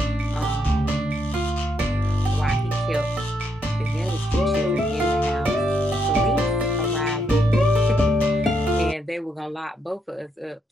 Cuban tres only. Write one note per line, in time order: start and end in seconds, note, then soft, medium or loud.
0.00 0.41 D4 medium
0.42 0.87 G4 medium
0.88 1.33 D4 medium
1.34 1.78 F4 medium
1.79 2.24 D4 medium
2.25 2.70 G4 medium
2.71 2.94 D5 medium
2.94 3.17 D4 medium
3.17 3.62 A4 medium
3.63 4.07 D4 medium
4.08 4.53 G4 medium
4.54 4.77 D4 medium
5.00 5.45 F4 medium
5.45 5.90 D5 medium
5.92 6.36 G4 medium
6.38 6.60 D4 loud
6.61 6.83 D4 medium
6.84 7.28 A4 medium
7.30 7.74 D5 medium
7.75 8.20 A4 medium
8.21 8.65 D4 medium
8.67 8.94 F4 medium